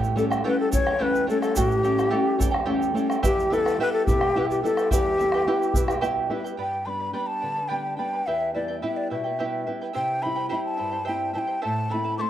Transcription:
Already playing: A2 E4 G4 A4 C#5 G5
0.04 shaker
0.16 G3 A3 C#4 E4 A4 C#5 G5, bombo rim, shaker
0.30 E4 A4 G5, bombo rim, shaker
0.44 G3 A3 C#4 E4 G4 A4 B4 C#5 G5
0.60 A4
0.72 E2 E4 A4 C#5 G5, bombo low, shaker
0.86 E4 A4 G5, bombo rim
0.99 G3 A3 C#4 E4 G4 A4 B4 C#5 G5
1.15 shaker
1.27 G3 A3 C#4 E4 A4 C#5 G5, shaker
1.42 E4 A4 G5, bombo rim, shaker
1.56 A2 E4 G4 A4 C#5 G5, bombo low, shaker
1.71 shaker
1.83 G3 A3 C#4 E4 A4 C#5 G5, bombo rim, shaker
1.98 E4 A4 G5, bombo rim, shaker
2.10 G3 A3 C#4 E4 G4 A4 C#5 G5
2.38 E2 E4 A4 C#5 G5, bombo low, shaker
2.51 E4 A4 G5, bombo rim
2.66 G3 A3 C#4 E4 G4 A4 C#5 G5
2.82 shaker
2.93 G3 A3 C#4 E4 A4 C#5 G5, shaker
3.09 E4 A4 G5, bombo rim, shaker
3.22 E2 E4 G4 B4 E5 G5, bombo low, shaker
3.39 shaker
3.50 G3 B3 E4 A4 B4 E5 G5, bombo rim, shaker
3.65 E4 B4 G5, bombo rim, shaker
3.78 G3 B3 E4 G4 B4 E5 G5
3.93 A4
4.06 B2 E4 G4 B4 E5 G5, bombo low, shaker
4.21 E4 B4 G5, bombo rim
4.35 G3 B3 E4 G4 B4 E5 G5
4.51 G4, shaker
4.63 G3 B3 E4 A4 B4 E5 G5, shaker
4.77 E4 B4 G5, bombo rim, shaker
4.91 E2 E4 G4 B4 E5 G5, bombo low, shaker
5.18 G3 B3 E4 B4 E5 G5, shaker
5.32 E4 B4 G5, bombo rim
5.46 G3 B3 E4 G4 B4 E5 G5
5.62 shaker
5.74 B2 E4 B4 E5 G5, bombo low, shaker
5.88 E4 B4 G5, bombo rim, shaker
6.01 G3 B3 E4 G4 B4 E5 G5, shaker
6.29 G3 B3 E4 B4 E5 G5, bombo rim
6.44 E4 B4 G5, shaker
6.57 G2 G4 B4 D5 G5 B5
6.85 G3 B3 D4 B4 D5 G5 B5 C6
6.89 B5
6.99 B4 D5 B5
7.13 G3 B3 D4 G4 B4 D5 G5 B5
7.27 A5
7.41 D3 B4 D5 G5 B5
7.56 B4 D5 B5
7.68 G3 B3 G4 B4 D5 G5 B5
7.72 D4
7.97 G3 B3 D4 B4 D5 G5 B5
8.13 B4 D5 B5
8.27 E2 E4 G4 B4 E5 G5
8.54 G3 B3 E4 B4 D5 E5 G5
8.68 E4 B4 G5
8.81 G3 B3 E4 G4 B4 E5 G5
8.97 D5
9.10 B2 E4 B4 E5 G5
9.24 E4 B4 G5
9.39 G3 B3 E4 G4 B4 E5 G5
9.67 G3 B3 E4 B4 E5 G5
9.82 E4 B4 G5
9.93 C3 E4 G4 C5 E5 G5
10.21 G3 E4 C5 E5 G5 B5
10.26 C4 E4
10.36 E4 C5 G5
10.49 G3 C4 E4 G4 C5 E5 G5 B5
10.65 A5
10.77 G2 E4 C5 E5 G5
10.91 E4 C5 G5
11.05 G3 C4 E4 G4 C5 E5 G5
11.09 E4
11.33 G3 C4 E4 C5 E5 G5 A5
11.38 G5
11.47 E4 C5 G5
11.62 A2 E4 A4 C5 E5 A5
11.89 A3 E4 A4 E5 A5 B5
11.94 C4 E4
12.04 E4 A4 A5
12.18 A3 C4 E4 A4 C5 E5 A5 C6 D6
12.22 E4

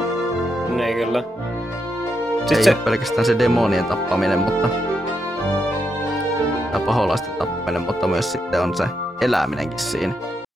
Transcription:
Already playing: F3 A#3 F4 A#4 D5 F5
0.00 D3 A#3
0.31 F1 F2 A3 A4 C5
0.49 C4
0.66 C3 F3 A3 A#3 C4 F4
1.02 C3 F3 A3 C4 F4
1.37 A#1 A#2 F3 D4 F5 A#5
1.54 F4
1.70 D5 F5 A#5
2.06 A#4 D5 F5 A#5
2.39 A#1 A#2 D5
2.72 C5 D5 F5 A#5
3.06 A#4 D5 F5 A#5
3.39 F1 F2 F3 A3 D#4 A4 F5 A5
3.55 G4
3.72 D#5 F5 A5
4.06 F4 D#5 F5 A5
4.38 F1 F2 A4
4.71 D#5 F5 A5
4.88 G4
5.05 F4 D#5 F5 A5
5.37 G1 G2 D3 A#3 D4 D5 G5 A#5
5.71 C5 D5 G5 A#5
6.06 A#4 D5 G5 A#5
6.38 D#2 D#3 A4
6.55 F4
6.72 G4 D5 G5 A#5
7.07 A#4 D5 G5 A#5
7.41 F1 F2 F3 C4 A4 F5 A5
7.76 F5 A5
7.95 A5
8.12 F5 A5
8.47 F1 F2 C6
8.81 F5 A5 D6
9.18 F5 A5 C6
9.51 A#1 A#2 F3 D4 F5 A#5
9.68 F4
9.86 A#3 D4 D5 F5 A#5
10.21 A#3 D4 A#4 D5 F5 A#5

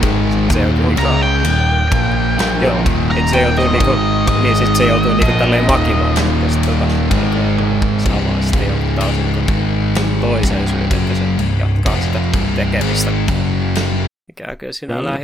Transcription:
0.01 G#1 G#2 D#3 G#3, kick, ride
0.49 D#1 D#2 A#2 D#3, kick, ride
0.97 C#2 C#3 G#3 C#4 A#5, ride
1.22 G5
1.44 D#1 D#2 A#2, ride
1.91 A#1 A#2 F3 A#3, kick, ride
2.38 A#1 A#2 F3 A#3, snare, ride
2.85 D#1 D#2 A#2 D#3, kick, ride
3.11 A#5
3.33 G5, ride
3.57 D#5
3.80 G#1 G#2 D#3 G#3, kick, ride
4.27 G#1 G#2 D#3 G#3 D#5, kick, ride
4.75 ride
5.21 A#1 A#2 F3 A#3, kick, ride
5.69 D#1 D#2 A#2 D#3, kick, ride
6.16 snare, ride
6.63 ride
6.89 snare
7.11 G#1 G#2 D#3 G#3, kick, ride
7.58 high tom
7.82 kick
8.05 C1 C2 G2 C3, kick, crash
8.53 C#1 C#2 G#2 C#3, kick, crash
9.01 crash
9.47 G#1 G#2 D#3 G#3, kick, crash
9.95 snare, crash
10.43 C1 C2 G2 C3, kick, crash
10.90 F#1 F#2 C#3 F#3, kick, crash
11.38 C1 C2 G2, crash
11.85 F1 F2 C3 F3, kick, crash
12.33 C1 C2 G2 C3, kick, crash
12.80 G#1 G#2 D#3 G#3, crash
13.28 F#1 F#2 C#3 F#3, kick, crash
13.76 snare, crash

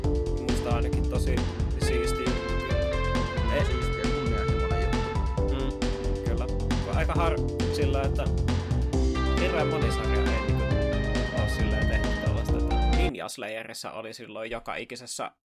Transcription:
0.04 F1 D4 F4 A4, kick, closed hi-hat
0.15 closed hi-hat
0.26 F1, closed hi-hat
0.37 closed hi-hat
0.49 F1, snare, closed hi-hat
0.60 closed hi-hat
0.71 F1, kick, closed hi-hat
0.82 closed hi-hat
0.93 F1, kick, closed hi-hat
1.04 closed hi-hat
1.15 F1, kick, closed hi-hat
1.26 F1, closed hi-hat
1.37 F1, snare, closed hi-hat
1.49 closed hi-hat
1.60 G1, kick, closed hi-hat
1.71 closed hi-hat
1.82 F1 C4 F4 A4, kick, closed hi-hat
1.93 closed hi-hat
2.04 F1, closed hi-hat
2.15 closed hi-hat
2.26 F1 C5, snare, closed hi-hat
2.37 closed hi-hat
2.49 F1, closed hi-hat
2.60 closed hi-hat
2.70 F1 D5, kick, closed hi-hat
2.82 closed hi-hat
2.92 F1 C5, closed hi-hat
3.04 F1, closed hi-hat
3.15 F1, snare, closed hi-hat
3.26 closed hi-hat
3.37 G1 B4, kick, closed hi-hat
3.48 closed hi-hat
3.59 F1 A4, kick, closed hi-hat
3.71 closed hi-hat
3.82 F1, closed hi-hat
3.93 closed hi-hat
4.04 F1, snare, closed hi-hat
4.15 closed hi-hat
4.26 F1, kick, closed hi-hat
4.38 closed hi-hat
4.48 F1, kick, closed hi-hat
4.60 closed hi-hat
4.71 F1 F5, kick, closed hi-hat
4.82 F1, closed hi-hat
4.93 F1 A5, snare, closed hi-hat
5.04 closed hi-hat
5.15 G1 B5, kick, closed hi-hat
5.26 closed hi-hat
5.37 F1 D4 G4 B4, kick, closed hi-hat
5.48 closed hi-hat
5.60 F1, closed hi-hat
5.71 closed hi-hat
5.82 F1, snare, closed hi-hat
5.93 closed hi-hat
6.04 F1, closed hi-hat
6.15 closed hi-hat
6.26 F1, kick, closed hi-hat
6.37 closed hi-hat
6.49 F1, closed hi-hat
6.60 F1, closed hi-hat
6.71 F1, snare, closed hi-hat
6.82 closed hi-hat
6.93 G1, kick, closed hi-hat
7.04 closed hi-hat
7.15 F1 D4 F4 A4, kick, closed hi-hat
7.26 closed hi-hat
7.37 F1, closed hi-hat
7.48 closed hi-hat
7.60 F1, snare, closed hi-hat
7.71 closed hi-hat
7.82 F1, kick, closed hi-hat
7.93 closed hi-hat
8.04 F1, kick, closed hi-hat
8.15 closed hi-hat
8.26 F1, kick, closed hi-hat
8.37 F1, closed hi-hat
8.48 F1, snare, closed hi-hat
8.60 closed hi-hat
8.71 B1, kick, closed hi-hat
8.82 closed hi-hat
8.93 C2 C3 G3 C4 E4 G4, kick, closed hi-hat, crash
9.04 closed hi-hat
9.15 C2 G4, closed hi-hat
9.26 C2, closed hi-hat
9.37 C2 A4, snare, closed hi-hat
9.49 closed hi-hat
9.60 C3, closed hi-hat
9.71 closed hi-hat
9.82 C2 G4, kick, closed hi-hat
9.93 closed hi-hat
10.04 C2, closed hi-hat
10.15 C2, closed hi-hat
10.26 C2 C5, snare, closed hi-hat
10.37 closed hi-hat
10.49 C3, kick, closed hi-hat
10.59 closed hi-hat
10.71 G#1 D#3 G#3 C4 D#4 G#4 D5, kick, closed hi-hat
10.82 closed hi-hat
10.93 G#1 D#5, closed hi-hat
11.04 G#1, closed hi-hat
11.15 G#1, snare, closed hi-hat
11.26 closed hi-hat
11.37 G#2 D#5, kick, closed hi-hat
11.49 closed hi-hat
11.59 G#1, kick, closed hi-hat
11.71 closed hi-hat
11.82 G#1, kick, closed hi-hat
11.93 G#1, closed hi-hat
12.04 G#1, snare, closed hi-hat
12.15 closed hi-hat
12.26 G#2, kick, closed hi-hat
12.37 closed hi-hat
12.49 A#1 D3 F3 A#3 D4 F4 A#4, kick, closed hi-hat
12.60 closed hi-hat
12.71 A#1 G5, closed hi-hat
12.82 A#1, closed hi-hat
12.93 A#1 F5, snare, closed hi-hat
13.04 closed hi-hat

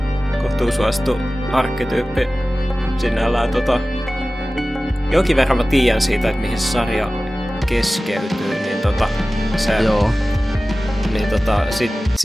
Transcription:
Already playing: G1 D3 G3 A#3 C4 A#4
0.33 D5
0.68 D5
0.80 G3
1.48 G4
2.13 F#1 F#3 C4, tabla na
2.18 D4 A4 C5
2.36 tabla na
2.70 tabla na
2.84 C4, tabla na
3.04 D5, tabla na
3.19 A3
3.38 tabla na
3.52 D5, tabla na
3.72 tabla na
4.07 F#5, tabla na
4.21 tabla na
4.41 tabla na
4.55 D3 F#5
4.75 tabla na
4.89 F#1, tabla na
5.10 F#5, tabla na
5.24 F#3
5.43 tabla na
5.57 tabla na
5.78 G5, tabla na
6.12 F#5, tabla na
6.26 F#3, tabla na
6.46 tabla na
6.79 tabla na
6.94 F#4, tabla na
7.15 tabla na
7.49 tabla na
7.62 G1 G3 A3 A#4, kick, ride, tabla na
7.82 snare, tabla na
7.96 snare, ride
8.16 tabla na
8.30 C4, snare, ride, tabla na
8.50 D5, tabla na
8.61 G3 A#3, ride
8.65 D4 A4
8.84 kick, tabla na
8.97 D1 D5, ride, tabla na
9.18 snare, tabla na
9.32 ride
9.52 D5, snare, tabla na
9.66 snare, ride, tabla na
9.82 G3 A#3
9.87 D3 G4, snare, tabla na
10.00 G1 D3 D5, kick, open hi-hat
10.21 tabla na
10.34 kick, ride, tabla na
10.54 D#5, kick, tabla na
10.69 G3, snare, ride
10.88 tabla na
11.03 snare, ride, tabla na
11.22 D5, tabla na
11.33 G1 G3 A#3, ride
11.38 D4 A#4, snare
11.56 D5, kick, tabla na
11.70 G3, ride, tabla na
11.91 tabla na
12.05 A#1, ride

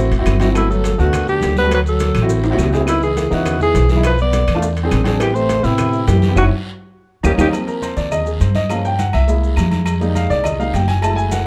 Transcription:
Already playing: A3 C4 E4 F#4 C5
0.11 G#1, high bongo, high conga, high timbale, maracas
0.19 C4 E4 F#4
0.26 G1, high bongo, low bongo, high conga, high timbale, short guiro, claves, maracas
0.40 C4 E4 F#4, high bongo, high conga, high timbale, short guiro, maracas
0.47 C4 E4 F#4
0.54 B2 A3 B3 E4 F#4, high bongo, high conga, high timbale, long guiro, claves, maracas
0.70 F#3 A4, high conga, maracas
0.84 high bongo, high conga, high timbale, short guiro, maracas
0.98 D2 D3 A3 B3 F#4, high conga, short guiro, maracas
1.13 high bongo, high conga, low conga, high timbale, long guiro, claves, maracas
1.27 D3 G4, high conga, low conga, maracas
1.41 D2, high bongo, low bongo, high conga, high timbale, low timbale, short guiro, maracas
1.56 G3 B4, high conga, short guiro, maracas
1.64 A3 B3 F#4
1.70 high bongo, high conga, high timbale, long guiro, claves, maracas
1.74 F#3 B4
1.85 F#3 A4, high conga, maracas
2.00 high bongo, high conga, high timbale, short guiro, maracas
2.15 A1, high bongo, high conga, high timbale, short guiro, claves, maracas
2.22 C4 E4 F#4
2.29 high bongo, high conga, long guiro, maracas
2.43 high bongo, high conga, high timbale, maracas
2.50 C4 E4 F#4, low timbale
2.58 C#2, high bongo, low bongo, high conga, short guiro, claves, maracas
2.63 low timbale
2.72 C4 E4 G#4, high bongo, high conga, low timbale, short guiro, maracas
2.80 C4 E4 F#4
2.86 C#3 B3 D#4 E4, high bongo, high conga, high timbale, long guiro, claves, maracas
3.01 E3 G#4, high conga, maracas
3.16 high bongo, high conga, high timbale, short guiro, maracas
3.30 E2 C#3 B3 D#4 E4 F#4, high conga, short guiro, maracas
3.45 high bongo, high conga, low conga, high timbale, long guiro, claves, maracas
3.60 E3 G#4, high conga, low conga, maracas
3.74 B1, high bongo, low bongo, high conga, high timbale, short guiro, maracas
3.88 E3 G#4, high conga, short guiro, maracas
3.96 B3 D#4 E4
4.03 F3 B4, high bongo, high timbale, claves, maracas
4.18 B3 D5, high conga, maracas
4.33 high bongo, high conga, high timbale, short guiro, maracas
4.48 E2, high bongo, high conga, high timbale, short guiro, claves, maracas
4.55 A3 D4 F4
4.62 high bongo, high conga, long guiro, maracas
4.76 high bongo, high conga, high timbale, maracas
4.83 C4 D4 G#4
4.91 A1, high bongo, low bongo, high conga, high timbale, short guiro, claves, maracas
5.04 C4 D4 G#4, high bongo, high conga, high timbale, short guiro, maracas
5.12 C4 D4 G#4
5.19 E3 B3 C4 G4, high bongo, high timbale, claves, maracas
5.34 A3 C5, high conga, maracas
5.49 high bongo, high conga, high timbale, short guiro, maracas
5.63 A2 C3 B3 C4 E4 G4, high conga, short guiro, maracas
5.78 high bongo, high conga, low conga, high timbale, long guiro, claves, maracas
5.93 high conga, maracas
6.07 F#2 E3 G4, high bongo, low bongo, high conga, high timbale, low timbale, short guiro, maracas
6.22 high conga, short guiro, maracas
6.28 B3 C4 G4
6.36 F#1 F#3 C#4 E4 F#4, low bongo, high conga, high timbale, long guiro, claves, maracas
7.23 D#2 D#3 A#3 C#4 D#4 G4, low bongo, high conga, high timbale, long guiro, claves, maracas
7.37 D#2 D#3 A#3 C#4 D#4 G4, low bongo, high conga, high timbale, long guiro, claves, maracas
7.52 F3 A#3 C4, cowbell, high conga, low agogo, long guiro, claves, maracas
7.67 A#4, cowbell, high conga, maracas
7.82 C5, cowbell, high conga, low agogo, short guiro, maracas
7.96 D#2 D5, cowbell, high conga, short guiro, maracas
8.11 D#5, cowbell, high conga, low conga, low agogo, claves, maracas
8.26 G#4, maracas
8.40 G2 C5, cowbell, high conga, low agogo, short guiro, maracas
8.55 D#5, cowbell, high conga, low agogo, short guiro, maracas
8.69 F3 A#3 C#4 F5, cowbell, high conga, low agogo, long guiro, claves, maracas
8.85 G5, maracas
8.99 F#5, cowbell, high conga, low agogo, short guiro, maracas
9.13 C2 E5, high conga, low agogo, short guiro, claves, maracas
9.28 G#3 A#3 E4, cowbell, long guiro, maracas
9.43 high conga, maracas
9.56 F2, cowbell, high conga, low timbale, low agogo, short guiro, claves, maracas
9.71 cowbell, high conga, low agogo, short guiro, maracas
9.86 cowbell, high conga, low agogo, long guiro, claves, maracas
10.01 G3 G#3 A#3 D#4, cowbell, maracas
10.15 F5, cowbell, high conga, low agogo, short guiro, maracas
10.30 C2 D5, cowbell, high conga, short guiro, maracas
10.44 D#5, cowbell, high conga, low conga, low agogo, long guiro, claves, maracas
10.59 G3 G#3 A#3 D#4 F5, high conga, maracas
10.73 F#1 G5, cowbell, high conga, low timbale, low agogo, short guiro, maracas
10.88 G#5, cowbell, high conga, low agogo, short guiro, maracas
11.02 G#3 A3 E4 A5, cowbell, high conga, low agogo, long guiro, claves, maracas
11.16 G#5, high conga, maracas
11.31 F#5, cowbell, high bongo, high conga, low agogo, short guiro, maracas

